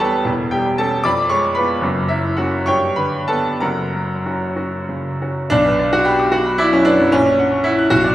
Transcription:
grand piano
Already playing: E2 G3 B4 C#5 G5 B5 C#6
0.00 B3 G4 A4 A5
0.25 E1 E2
0.51 G3 G4 G5
0.78 C#4 G4 A4 A5
1.04 F2 D5 B5 D6
1.29 G#3 C#5 C#6
1.55 B3 F4 B4 B5
1.81 F#1 F#2
2.08 F#3 E4 E5
2.37 A#3 C#4 F#4 F#5
2.66 G2 C#5 G5 C#6
2.96 D3 B4 B5
3.28 B3 A4 A5
3.60 F#1 F#2 A#4 F#5 A#5
3.94 F#3
4.26 C#4 F#4
4.56 C#4 F#4
4.89 C#3
5.22 C#4 F#4
5.50 B1 D4
5.66 B4
5.79 D5
5.92 F#4 F#5
6.05 G4 B5
6.20 D6
6.32 F#4 F#6
6.46 B5
6.58 E4 D5
6.73 F#2 C#4
6.85 D4 B4
7.00 F#2
7.12 A#1 C#4
7.26 C#5
7.39 F#5
7.52 C#6
7.64 E4 F#5
7.78 F#6
7.90 B1 F#4
8.04 D5

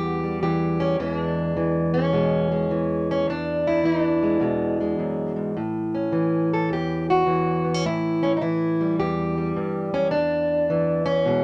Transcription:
steel-string acoustic guitar
Already playing: E2 E3 G3 G4
0.23 G3
0.42 E3 G4
0.80 C#4
0.99 E2 E3 G#3 C#4
1.17 D4
1.57 E3
1.94 C#4
2.13 B2 G#3
2.51 G#3
2.71 E3
3.11 C#4
3.28 E2 D4
3.67 E4
3.83 E3 D#4
4.04 D4
4.23 G#3
4.40 B2 G#3
4.80 G#3
4.99 F#2
5.36 G#2
5.57 A2
5.95 C#4
6.12 E3
6.53 A4
6.69 E2 G4
7.10 F#4
7.26 E3
7.65 B3
7.74 C#4
7.85 A2 E4
8.23 C#4
8.37 D#4
8.41 E3 E4
8.81 G3
8.99 E2 G4
9.38 G3
9.56 G2
9.94 F#2 C#4
10.11 E2 D4
10.70 E3
11.06 C#4
11.26 B2 G#3

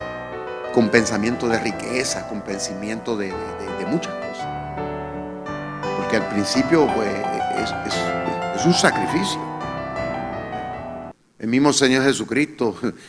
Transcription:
grand piano
Already playing: B1 D#5
0.32 F#4 A4
0.47 B4
0.64 B3 F#4 A4 D#5
0.80 C5
0.96 E2 D5
1.32 E4 G4 E5
1.50 G5
1.70 A1 A3 E4 C5 E5
1.89 D5
2.09 B1 E5
2.51 B3 B4 D#5
2.94 F#3 B3 B4
3.30 E1 E2 A4
3.48 B4
3.68 G3 B3 G4 B4
3.86 E5
4.05 G3 B3 G4 D5
4.22 E5
4.39 D1 D2 F#5
4.77 F#3 D4 A4
5.13 F#3 D4 A4
5.46 G1 G2 D5
5.83 G3 B3 G4 B4
6.02 D5
6.21 G3 B3 G4 E5
6.38 D5
6.55 C1 C2 E5
6.81 F#5
6.89 G3 C4 G4 G5
7.07 E5
7.24 G3 C4 G4 G5
7.40 F#5
7.57 A0 A1 F5
7.73 G5
7.91 F3 C4 A4 E5
8.08 F5
8.26 F3 C4 A4 A5
8.42 F5
8.58 B0 B1 F#5
8.74 G5
8.92 D#3 B3 F#4 A5
9.09 B5
9.29 D#3 B3 F#4
9.61 C1 C2 E3 G3 E4 D5
9.77 E5
9.96 B0 B1 G3 B3 E4 E5
10.14 G5
10.33 B0 B1 A3 B3 F#4 D#5
10.52 F#5
10.73 E1 E2 E5

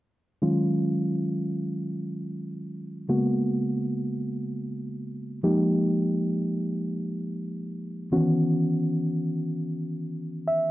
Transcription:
reed electric piano
0.42 D#3 F#3 G#3 C#4 F4
3.09 C#3 G#3 A#3 B3 F#4
5.43 F3 G#3 A#3 D#4 G4
8.12 D#3 E3 B3 C#4 F#4
10.48 E5

